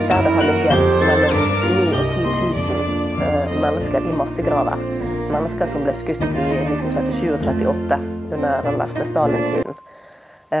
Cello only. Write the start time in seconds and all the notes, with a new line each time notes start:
Already playing: F4
0.12 E4
0.41 F#4
0.72 G4
1.01 A4
1.32 D4
1.63 F4
1.93 G4
2.25 C4
2.56 D4
3.51 C4
3.81 D4
4.12 D#4
4.43 D4
4.72 C4
5.02 A#3
5.32 A3
5.62 A#3
6.22 D#4
6.36 F4
6.51 D#4
6.67 D4
6.81 C4
7.12 A#3
7.43 A3
8.34 C4
8.65 D4
8.95 D#4
9.26 D4
9.55 C4